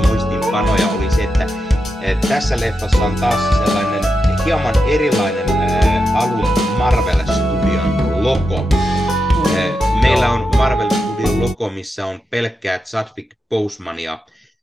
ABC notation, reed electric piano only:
X:1
M:4/4
L:1/8
Q:"Swing 16ths" 1/4=83
K:Emix
V:1 name="Reed electric piano"
[C,F,B,EG]6- [C,F,B,EG] z | [C,F,B,EG]6- [C,F,B,EG] [C,F,B,E=G^g]- | [C,F,B,E=G^g]4 [C,F,B,E^G]4 | [C,F,B,E=G^g]6- [C,F,B,E=G^g] [C,F,B,E^G] |]